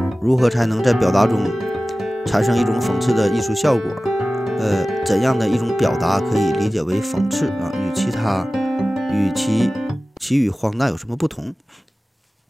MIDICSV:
0, 0, Header, 1, 2, 480
1, 0, Start_track
1, 0, Key_signature, 1, "minor"
1, 0, Tempo, 816327
1, 66, Time_signature, 4, 2, 24, 8
1, 5982, End_track
2, 0, Start_track
2, 0, Title_t, "Steel-string acoustic guitar"
2, 0, Program_c, 0, 25
2, 0, Note_on_c, 0, 42, 58
2, 64, Note_off_c, 0, 42, 0
2, 224, Note_on_c, 0, 57, 47
2, 368, Note_on_c, 0, 52, 59
2, 465, Note_on_c, 0, 67, 52
2, 542, Note_on_c, 0, 47, 61
2, 699, Note_off_c, 0, 57, 0
2, 706, Note_on_c, 0, 57, 57
2, 787, Note_off_c, 0, 52, 0
2, 845, Note_off_c, 0, 47, 0
2, 851, Note_on_c, 0, 52, 65
2, 853, Note_off_c, 0, 67, 0
2, 855, Note_on_c, 0, 67, 58
2, 936, Note_off_c, 0, 57, 0
2, 943, Note_on_c, 0, 57, 53
2, 1026, Note_on_c, 0, 40, 73
2, 1166, Note_off_c, 0, 57, 0
2, 1173, Note_on_c, 0, 57, 51
2, 1269, Note_off_c, 0, 52, 0
2, 1327, Note_on_c, 0, 52, 64
2, 1415, Note_off_c, 0, 67, 0
2, 1417, Note_on_c, 0, 67, 48
2, 1470, Note_off_c, 0, 40, 0
2, 1510, Note_on_c, 0, 47, 70
2, 1655, Note_off_c, 0, 57, 0
2, 1663, Note_on_c, 0, 57, 48
2, 1747, Note_off_c, 0, 52, 0
2, 1809, Note_off_c, 0, 47, 0
2, 1812, Note_off_c, 0, 67, 0
2, 1812, Note_on_c, 0, 52, 63
2, 1815, Note_on_c, 0, 67, 55
2, 1900, Note_off_c, 0, 57, 0
2, 1908, Note_on_c, 0, 57, 47
2, 1989, Note_off_c, 0, 52, 0
2, 1992, Note_off_c, 0, 57, 0
2, 1992, Note_on_c, 0, 40, 65
2, 2141, Note_on_c, 0, 57, 53
2, 2159, Note_off_c, 0, 67, 0
2, 2291, Note_on_c, 0, 52, 62
2, 2384, Note_on_c, 0, 67, 52
2, 2433, Note_off_c, 0, 40, 0
2, 2467, Note_on_c, 0, 47, 61
2, 2619, Note_off_c, 0, 57, 0
2, 2625, Note_on_c, 0, 57, 53
2, 2709, Note_off_c, 0, 52, 0
2, 2767, Note_off_c, 0, 47, 0
2, 2770, Note_on_c, 0, 52, 63
2, 2773, Note_off_c, 0, 67, 0
2, 2776, Note_on_c, 0, 67, 57
2, 2861, Note_off_c, 0, 57, 0
2, 2871, Note_on_c, 0, 57, 54
2, 2954, Note_on_c, 0, 40, 69
2, 3104, Note_off_c, 0, 57, 0
2, 3111, Note_on_c, 0, 57, 55
2, 3188, Note_off_c, 0, 52, 0
2, 3250, Note_on_c, 0, 52, 60
2, 3338, Note_off_c, 0, 67, 0
2, 3345, Note_on_c, 0, 67, 56
2, 3394, Note_off_c, 0, 40, 0
2, 3431, Note_on_c, 0, 47, 66
2, 3578, Note_off_c, 0, 57, 0
2, 3585, Note_on_c, 0, 57, 52
2, 3668, Note_off_c, 0, 52, 0
2, 3729, Note_off_c, 0, 47, 0
2, 3730, Note_off_c, 0, 67, 0
2, 3732, Note_on_c, 0, 52, 64
2, 3737, Note_on_c, 0, 67, 64
2, 3821, Note_off_c, 0, 57, 0
2, 3831, Note_on_c, 0, 57, 46
2, 3889, Note_off_c, 0, 67, 0
2, 3909, Note_off_c, 0, 52, 0
2, 3913, Note_off_c, 0, 57, 0
2, 3914, Note_on_c, 0, 48, 68
2, 4068, Note_on_c, 0, 60, 54
2, 4214, Note_on_c, 0, 55, 66
2, 4308, Note_on_c, 0, 62, 56
2, 4354, Note_off_c, 0, 48, 0
2, 4395, Note_on_c, 0, 43, 57
2, 4538, Note_off_c, 0, 60, 0
2, 4545, Note_on_c, 0, 60, 58
2, 4630, Note_off_c, 0, 55, 0
2, 4684, Note_on_c, 0, 55, 61
2, 4690, Note_off_c, 0, 62, 0
2, 4692, Note_on_c, 0, 62, 58
2, 4773, Note_off_c, 0, 60, 0
2, 4780, Note_on_c, 0, 60, 59
2, 4834, Note_off_c, 0, 43, 0
2, 4871, Note_on_c, 0, 48, 65
2, 5013, Note_off_c, 0, 60, 0
2, 5020, Note_on_c, 0, 60, 56
2, 5104, Note_off_c, 0, 55, 0
2, 5168, Note_on_c, 0, 55, 57
2, 5258, Note_off_c, 0, 62, 0
2, 5269, Note_on_c, 0, 62, 58
2, 5312, Note_off_c, 0, 48, 0
2, 5346, Note_on_c, 0, 43, 69
2, 5493, Note_off_c, 0, 60, 0
2, 5500, Note_on_c, 0, 60, 49
2, 5586, Note_off_c, 0, 55, 0
2, 5638, Note_off_c, 0, 62, 0
2, 5642, Note_on_c, 0, 55, 64
2, 5646, Note_on_c, 0, 62, 62
2, 5726, Note_off_c, 0, 60, 0
2, 5733, Note_on_c, 0, 60, 51
2, 5789, Note_off_c, 0, 43, 0
2, 5801, Note_off_c, 0, 60, 0
2, 5803, Note_off_c, 0, 62, 0
2, 5817, Note_on_c, 0, 50, 75
2, 5823, Note_off_c, 0, 55, 0
2, 5982, Note_off_c, 0, 50, 0
2, 5982, End_track
0, 0, End_of_file